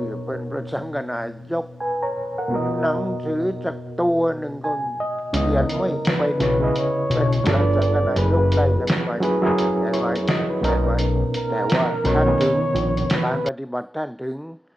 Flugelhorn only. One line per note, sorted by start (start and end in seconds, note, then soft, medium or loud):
5.71 6.08 A#4 medium
6.07 6.79 B4 medium
6.77 7.46 C#5 medium
7.48 8.20 D5 loud
8.19 8.87 B4 medium
11.37 12.09 A#4 loud
12.08 13.11 C#5 loud
13.13 13.49 B4 medium